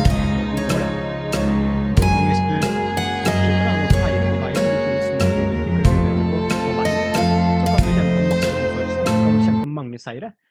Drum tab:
HH |x-x-x-|x-x-x-|x-x-x-|x-x-x-|
SD |--r-r-|--r-r-|--r-r-|--r-r-|
BD |o-----|o-----|o-----|o-----|

HH |x-x-x-|
SD |--r-r-|
BD |o-----|